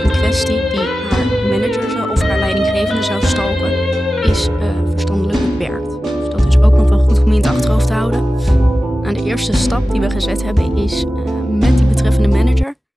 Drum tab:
HH |x-xx-xx-xx-x|x-xx-xx-xx-x|x-xx-xx-xx-x|
SD |---o-----o--|---o-o---o--|---o-----o--|
BD |o-----o-----|o-----o-----|o-----o-----|